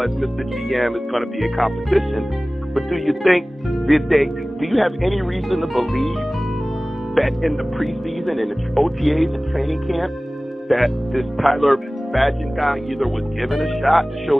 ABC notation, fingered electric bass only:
X:1
M:4/4
L:1/16
Q:"Swing 16ths" 1/4=67
K:Bbdor
V:1 name="Fingered electric bass" clef=bass
B,,,4 z2 B,,,2 D,,2 D,,3 z3 | B,,,4 z2 B,,,2 A,,,2 A,,,2 =A,,,4 | B,,,4 z2 B,,,2 D,,2 D,,3 z3 | B,,,4 z2 B,,,2 A,,,2 A,,,2 =A,,,4 |]